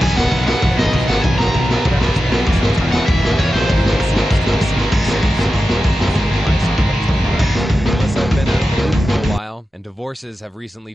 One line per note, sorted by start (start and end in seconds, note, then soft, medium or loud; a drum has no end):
0.00 0.12 B1 loud
0.00 0.16 B2 medium
0.00 0.16 F#3 loud
0.00 0.15 B3 loud
0.00 0.17 G#5 medium
0.00 kick loud
0.00 crash loud
0.16 0.27 D#1 medium
0.16 0.30 B2 medium
0.16 0.31 F#3 medium
0.16 0.31 B3 medium
0.16 0.46 F#5 medium
0.16 snare loud
0.24 kick medium
0.30 0.53 B1 medium
0.30 0.47 B2 medium
0.30 0.46 F#3 medium
0.30 0.46 B3 loud
0.30 kick loud
0.30 ride medium
0.47 0.60 B2 medium
0.47 0.61 F#3 medium
0.47 0.62 B3 medium
0.47 0.76 F#5 loud
0.47 snare loud
0.62 0.73 B1 medium
0.62 0.76 B2 medium
0.62 0.76 F#3 loud
0.62 0.76 B3 loud
0.62 kick loud
0.62 ride medium
0.77 0.88 B1 medium
0.77 0.92 B2 medium
0.77 0.93 F#3 medium
0.77 0.93 B3 loud
0.77 1.07 D#5 medium
0.77 snare loud
0.86 kick medium
0.93 1.04 B1 loud
0.93 1.08 B2 medium
0.93 1.08 F#3 medium
0.93 1.08 B3 medium
0.93 kick loud
0.93 ride medium
1.08 1.19 G#1 medium
1.08 1.22 B2 medium
1.08 1.23 F#3 loud
1.08 1.24 B3 medium
1.08 1.22 F#5 medium
1.08 snare loud
1.22 1.34 B1 medium
1.22 1.39 B2 loud
1.22 1.39 F#3 loud
1.22 1.39 B3 loud
1.22 1.38 G#5 loud
1.22 kick loud
1.22 ride medium
1.38 1.50 B1 medium
1.38 1.53 B2 medium
1.38 1.53 F#3 medium
1.38 1.54 B3 medium
1.38 2.27 A#5 loud
1.38 snare loud
1.47 kick medium
1.54 1.76 B1 medium
1.54 1.70 B2 medium
1.54 1.70 F#3 medium
1.54 1.69 B3 medium
1.54 kick loud
1.54 ride medium
1.71 1.84 B2 medium
1.71 1.85 F#3 medium
1.71 1.85 B3 medium
1.71 snare loud
1.85 2.06 B1 loud
1.85 2.00 B2 medium
1.85 2.00 F#3 loud
1.85 2.00 B3 loud
1.85 kick loud
1.85 ride medium
2.01 2.15 B2 medium
2.01 2.16 F#3 medium
2.01 2.16 B3 loud
2.01 snare loud
2.08 kick medium
2.16 2.26 B1 medium
2.16 2.31 B2 medium
2.16 2.30 F#3 medium
2.16 2.30 B3 medium
2.16 kick loud
2.16 ride medium
2.30 2.41 B1 medium
2.30 2.45 B2 medium
2.30 2.46 F#3 loud
2.30 2.45 B3 medium
2.30 snare loud
2.46 2.57 E1 medium
2.46 2.61 E2 loud
2.46 2.61 B2 medium
2.46 2.60 E3 loud
2.46 kick loud
2.46 ride medium
2.61 2.72 G#1 loud
2.61 2.76 E2 medium
2.61 2.76 B2 medium
2.61 2.77 E3 loud
2.61 snare loud
2.70 kick medium
2.77 2.99 E1 medium
2.77 2.92 E2 medium
2.77 2.91 B2 medium
2.77 2.91 E3 medium
2.77 kick loud
2.77 ride medium
2.92 3.06 E2 medium
2.92 3.07 B2 medium
2.92 3.07 E3 medium
2.92 3.06 F#5 loud
2.92 snare loud
3.06 3.19 E1 loud
3.06 3.22 E2 medium
3.06 3.22 B2 loud
3.06 3.22 E3 loud
3.06 3.39 E5 loud
3.06 kick loud
3.06 ride medium
3.23 3.34 E1 medium
3.23 3.37 E2 medium
3.23 3.38 B2 loud
3.23 3.38 E3 loud
3.23 snare loud
3.31 kick medium
3.38 3.54 E2 medium
3.38 3.49 E2 medium
3.38 3.53 B2 medium
3.38 3.53 E3 medium
3.38 3.53 C#5 medium
3.38 kick loud
3.38 ride medium
3.53 3.64 A#1 loud
3.53 3.69 E2 medium
3.53 3.69 B2 medium
3.53 3.68 E3 medium
3.53 4.57 C5 medium
3.53 snare loud
3.69 3.80 G#1 loud
3.69 3.84 G#2 medium
3.69 3.83 D#3 loud
3.69 3.83 G#3 loud
3.69 kick loud
3.69 ride medium
3.83 3.94 G#1 medium
3.83 3.98 G#2 medium
3.83 3.98 D#3 medium
3.83 3.99 G#3 loud
3.83 snare loud
3.92 kick medium
3.99 4.21 G#1 medium
3.99 4.15 G#2 medium
3.99 4.14 D#3 medium
3.99 4.13 G#3 medium
3.99 kick loud
3.99 ride medium
4.15 4.29 G#2 medium
4.15 4.30 D#3 medium
4.15 4.30 G#3 medium
4.15 snare loud
4.30 4.52 G#1 medium
4.30 4.45 G#2 loud
4.30 4.45 D#3 medium
4.30 4.44 G#3 loud
4.30 kick loud
4.30 ride medium
4.45 4.59 G#2 medium
4.45 4.60 D#3 loud
4.45 4.60 G#3 loud
4.45 snare loud
4.54 kick medium
4.60 4.72 G#1 medium
4.60 4.76 G#2 medium
4.60 4.75 D#3 medium
4.60 4.75 G#3 medium
4.60 kick loud
4.60 ride medium
4.76 4.87 G#1 medium
4.76 4.90 G#2 medium
4.76 4.90 D#3 loud
4.76 4.90 G#3 loud
4.76 snare medium
4.91 5.03 G#1 medium
4.91 5.06 G#2 medium
4.91 5.06 D#3 loud
4.91 5.06 G#3 loud
4.91 kick loud
4.91 crash loud
5.06 5.18 G#1 medium
5.06 5.22 G#2 medium
5.06 5.22 D#3 medium
5.06 5.23 G#3 loud
5.06 snare loud
5.22 5.33 G#1 medium
5.22 5.37 G#2 medium
5.22 5.37 D#3 medium
5.22 5.37 G#3 loud
5.22 kick loud
5.22 open hi-hat medium
5.37 5.49 G#1 medium
5.37 5.52 G#2 medium
5.37 5.52 D#3 medium
5.37 5.54 G#3 medium
5.37 snare loud
5.46 kick medium
5.53 5.64 G#1 medium
5.53 5.68 G#2 medium
5.53 5.68 D#3 medium
5.53 5.68 G#3 loud
5.53 kick loud
5.53 open hi-hat medium
5.68 5.79 D#1 medium
5.68 5.83 G#2 loud
5.68 5.84 D#3 loud
5.68 5.85 G#3 loud
5.68 snare loud
5.84 5.95 G#1 medium
5.84 6.00 G#2 medium
5.84 5.99 D#3 medium
5.84 5.99 G#3 medium
5.84 kick loud
5.84 open hi-hat medium
6.00 6.11 F#2 medium
6.00 6.14 G#2 medium
6.00 6.14 D#3 medium
6.00 6.15 G#3 medium
6.00 snare loud
6.08 kick medium
6.15 6.26 G#1 medium
6.15 6.31 G#2 medium
6.15 6.30 D#3 loud
6.15 6.30 G#3 loud
6.15 kick loud
6.15 snare medium
6.30 6.41 G#1 medium
6.30 6.45 G#2 medium
6.30 6.46 D#3 medium
6.30 6.46 G#3 medium
6.30 snare medium
6.46 6.57 D#2 medium
6.46 6.61 G#2 medium
6.46 6.61 D#3 loud
6.46 6.60 G#3 medium
6.46 kick loud
6.61 6.72 G#1 medium
6.61 6.76 G#2 medium
6.61 6.77 D#3 medium
6.61 6.77 G#3 medium
6.61 high tom medium
6.78 6.88 G#1 medium
6.78 6.93 G#2 medium
6.78 6.92 D#3 medium
6.78 6.92 G#3 medium
6.78 kick loud
6.78 mid tom medium
6.92 7.03 G#1 medium
6.92 7.07 G#2 medium
6.92 7.08 D#3 loud
6.92 7.08 G#3 loud
7.08 7.19 F#2 medium
7.08 7.24 G#2 medium
7.08 7.24 D#3 medium
7.08 7.23 G#3 medium
7.08 kick loud
7.08 floor tom medium
7.23 7.34 D#1 medium
7.23 7.38 G#2 medium
7.23 7.38 D#3 medium
7.23 7.38 G#3 medium
7.23 floor tom medium
7.39 7.49 C#1 medium
7.39 7.53 C#2 medium
7.39 7.54 G#2 medium
7.39 7.54 C#3 medium
7.39 kick loud
7.39 crash loud
7.53 7.64 C#1 medium
7.53 7.68 C#2 medium
7.53 7.68 G#2 medium
7.53 snare loud
7.69 7.80 C#1 medium
7.69 7.83 C#2 medium
7.69 7.83 G#2 medium
7.69 kick loud
7.69 open hi-hat medium
7.85 7.95 C#1 medium
7.85 7.99 C#2 medium
7.85 7.99 G#2 medium
7.85 snare loud
7.93 kick medium
8.00 8.11 C#1 medium
8.00 8.14 C#2 medium
8.00 8.14 G#2 medium
8.00 kick loud
8.00 open hi-hat medium
8.15 8.26 C#1 medium
8.15 8.29 C#2 medium
8.15 8.30 G#2 medium
8.15 snare loud
8.31 8.41 F1 medium
8.31 8.45 C#2 medium
8.31 8.45 G#2 medium
8.31 kick loud
8.31 open hi-hat medium
8.46 8.57 C#1 medium
8.46 8.61 C#2 medium
8.46 8.61 G#2 loud
8.46 8.61 C#3 loud
8.46 snare loud
8.54 kick medium
8.61 8.72 C#1 medium
8.61 8.76 C#2 medium
8.61 8.77 G#2 medium
8.61 8.77 C#3 loud
8.61 kick loud
8.61 open hi-hat medium
8.77 8.87 C#2 medium
8.77 8.91 C#2 medium
8.77 8.92 G#2 medium
8.77 snare loud
8.92 9.03 C#1 medium
8.92 9.07 C#2 medium
8.92 9.07 G#2 medium
8.92 kick loud
8.92 open hi-hat medium
9.07 9.18 G#1 medium
9.07 9.22 C#2 medium
9.07 9.23 G#2 medium
9.07 snare loud
9.16 kick medium
9.23 9.34 F1 medium
9.23 9.38 C#2 medium
9.23 9.38 G#2 medium
9.23 kick loud
9.23 open hi-hat medium